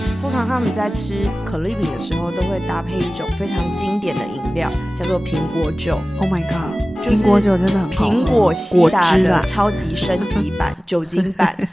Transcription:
Already playing: F#3 A3 C#4 D#4 F#4
0.07 F#2, kick, closed hi-hat
0.22 closed hi-hat
0.35 F#3 A3 C#4 D#4, closed hi-hat
0.64 D#3 F#3 A3 C#4 D#4 F#4, snare, closed hi-hat
0.81 snare, closed hi-hat
0.94 B1, kick, snare, closed hi-hat
1.09 closed hi-hat
1.23 A1 E3 B3 C#4 G4 B4, kick, closed hi-hat
1.38 closed hi-hat
1.52 closed hi-hat
1.68 C#4 G4 C#5, closed hi-hat
1.82 E3 B3 C#4 G4, snare, closed hi-hat
1.98 G3 B3 C#4 E4, closed hi-hat
2.11 A1 B4, kick, closed hi-hat
2.27 C#4 G4 B4, closed hi-hat
2.40 A1 G3 B3 C#4 E4 A4, kick, closed hi-hat
2.56 closed hi-hat
2.71 closed hi-hat
2.99 E3 B3 C#4 G4 A4, snare, closed hi-hat
3.28 E2, kick, closed hi-hat
3.32 G4
3.43 G3 B3 C#4 E4
3.56 E1 F#3 G#3 B3 D4 F#4 G#4, kick, closed hi-hat
3.73 closed hi-hat
3.87 closed hi-hat
4.02 G#3 B3 D4 F#4 G#4
4.15 F#3 B3 D4 G#4, snare, closed hi-hat
4.31 closed hi-hat
4.44 B1 G#3 B3 D4 F#4, kick, closed hi-hat
4.62 D4 F#4 B4
4.74 B1, kick, closed hi-hat
4.89 closed hi-hat
5.03 G#3 B3 D4 F#4 C#5, closed hi-hat
5.32 F#3 G#3 B3 D4 F#4 G#4, snare, closed hi-hat
5.37 B4
5.48 closed hi-hat
5.62 E1 C#5, kick, closed hi-hat
5.78 closed hi-hat
5.92 D2 D4 F#4 G#4, kick, closed hi-hat
6.07 closed hi-hat
6.21 E5, closed hi-hat
6.36 D4 F#4 B4, closed hi-hat
6.50 F#3 B3 D4 G#4, snare, closed hi-hat
6.66 G#3 B3 D4 F#4, closed hi-hat
6.79 E1, kick, closed hi-hat
6.94 B3 D4 F#4 G#4, muted fingered electric bass stroke, closed hi-hat
7.08 B1 F#3 A3 C#4 D#4 F#4 A4, kick, closed hi-hat
7.24 closed hi-hat
7.38 closed hi-hat
7.67 F#3 C#4 D#4 A4 C#5, snare, closed hi-hat
7.97 F#2, kick, closed hi-hat
8.11 A3 C#4 D#4 F#4
8.25 E2 F#3 G#3 B3 D4 F#4 G#4 F#5, kick, closed hi-hat
8.70 G#3 B3 D4 F#4 G#4
8.84 F#3 B3 D4 G#4 E5, snare, closed hi-hat
9.13 B1 G#3 B3 D4 F#4, kick
9.29 D4 F#4 B4
9.42 B1 D5, kick, closed hi-hat
9.72 G#3 B3 D4 F#4
10.01 F#3 G#3 B3 D4 F#4 G#4 B4, snare, closed hi-hat
10.31 E2 B4, kick
10.60 D2 D4 F#4 G#4, kick, closed hi-hat

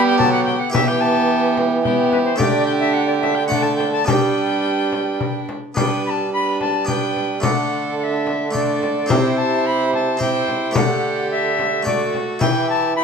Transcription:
Already playing: G3 B3 D4 G4 B4 G5
0.06 G5
0.18 D3 F#3 A5, frame drum
0.32 F#5
0.44 G5, frame drum
0.59 F#5
0.70 E3 B3 E4 G4 B4 E5
0.75 frame drum
0.88 G5
1.01 A5
1.57 frame drum
1.82 B3 G4 G5, frame drum
2.12 B4, frame drum
2.24 C5
2.36 D3 A3 D4 G4 D5, frame drum
2.40 D3 G4
2.66 G5
2.80 E5
2.93 F#5
3.07 D5
3.20 E5, frame drum
3.35 G5
3.47 A3 A4 D5 F#5
3.51 D4 A4, frame drum
3.62 A5
3.76 G5
3.80 frame drum
3.92 A5
4.04 G3 B3 D4 G4 B4 D5 A5, frame drum
4.10 G5
4.92 frame drum
5.20 frame drum
5.49 frame drum
5.75 G3 B3 D4 B4 D5 G5, frame drum
6.06 A5 B5
6.32 D4 B4 B5
6.61 A5, frame drum
6.85 B3 D4 B4 D5 G5, frame drum
7.16 frame drum
7.40 D3 A3 D4 A4 D5 F#5, frame drum
7.99 F#5
8.03 E5
8.27 frame drum
8.51 A3 D4 A4 D5
8.55 D5, frame drum
8.83 frame drum
9.06 C3 C4 E4 G4 C5 E5, frame drum
9.11 C3 G5
9.37 A5
9.66 B5
9.93 A5, frame drum
10.17 C4 E4 G4 E5, frame drum
10.21 C5 G5
10.48 frame drum
10.71 A3 G4 D5
10.75 D3 G4 A4 F#5, frame drum
11.31 E5
11.59 frame drum
11.83 A3 F#4 D5, frame drum
11.87 A4
12.15 frame drum
12.39 E3 E4 B4 G5, frame drum
12.44 G4
12.69 A5
12.96 E4 G4 B5

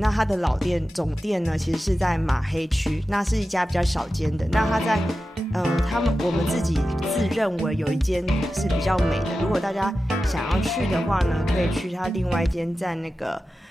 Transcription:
0.05 G1, kick, closed hi-hat
0.32 closed hi-hat
0.47 F1, kick
0.61 G1, snare, closed hi-hat
0.89 closed hi-hat
1.04 A1
1.17 closed hi-hat
1.45 F1, closed hi-hat
1.61 snare
1.73 snare, closed hi-hat
1.87 G1, kick
2.01 A1, closed hi-hat
2.15 G#1
2.29 G1, kick, closed hi-hat
2.57 closed hi-hat
2.71 F1, kick, snare
2.85 G1, snare, closed hi-hat
3.14 closed hi-hat
3.27 A1, kick
3.42 closed hi-hat
3.69 F1, closed hi-hat
3.83 kick, snare
3.98 snare
4.11 G1, high tom
4.25 E2, mid tom
4.39 D#2, floor tom
4.53 D2 F3 A3 C4 D4 E4 F4 D5, kick, crash
4.68 muted clean electric guitar stroke
4.80 F3 C4 F4 A4 D5, closed hi-hat
4.95 F2 F3 G3 A3 D4 A4, snare
5.09 snare, closed hi-hat
5.37 A3, muted fingered electric bass stroke, closed hi-hat
5.51 A2
5.63 D3 F3 A3 C4 D4 A4, closed hi-hat
5.79 kick
5.91 C4 F4 A4 D5, muted clean electric guitar stroke, muted fingered electric bass stroke, closed hi-hat
6.06 D3 A3, kick, snare
6.19 C4 F4 A4 E5, muted clean electric guitar stroke, muted fingered electric bass stroke, snare, closed hi-hat
6.34 D2 G3 C4 F4 A4 D5
6.47 F3 A3 C4 E4, closed hi-hat
6.62 D#2
6.75 D2 F3 A3 C4 G4, kick, closed hi-hat
6.90 muted clean electric guitar stroke
7.03 F3 C4 F4 A4 D5, closed hi-hat
7.17 F2 G3, snare
7.31 snare, closed hi-hat
7.59 A3, muted fingered electric bass stroke, closed hi-hat
7.73 A2
7.87 D3 C4, closed hi-hat
8.01 kick
8.14 muted fingered electric bass stroke, muted clean electric guitar stroke, closed hi-hat
8.28 D3 A3 C4 F4 A4 D5, kick, snare
8.42 D5, muted clean electric guitar stroke, muted fingered electric bass stroke, snare, closed hi-hat
8.57 D2 G3 F5
8.70 F3 C4 F4 A4 D5 E5, kick, closed hi-hat
8.84 G#1 D5
8.97 G1 F3 A3 B3 D4 E4 A4 D5, kick, closed hi-hat
9.12 muted clean electric guitar stroke
9.25 F3 B3 F4 A4 E5, closed hi-hat
9.40 A1 F3 G3 A3 E4 A4
9.55 snare, closed hi-hat
9.81 A3, muted fingered electric bass stroke, closed hi-hat
9.95 B1
10.09 G2 F3 A3 B3 E4 A4, closed hi-hat
10.24 kick
10.37 B3 F4 A4 E5, muted fingered electric bass stroke, muted clean electric guitar stroke, closed hi-hat
10.51 G2 A3, kick, snare
10.65 B3 F4 A4 F5, muted fingered electric bass stroke, muted clean electric guitar stroke, snare, closed hi-hat
10.79 G1 G3 B3 F4 A4 E5
10.92 F3 A3 B3 E4, closed hi-hat
11.07 G#1
11.20 G1 F3 A3 A#3 F4, kick, closed hi-hat
11.28 B3
11.36 muted clean electric guitar stroke
11.48 F3 B3 F4 A4 E5, kick, closed hi-hat
11.62 A1 G3
11.76 snare, closed hi-hat
12.04 A3, muted fingered electric bass stroke, closed hi-hat
12.18 B1
12.32 G2 B3, closed hi-hat
12.46 kick

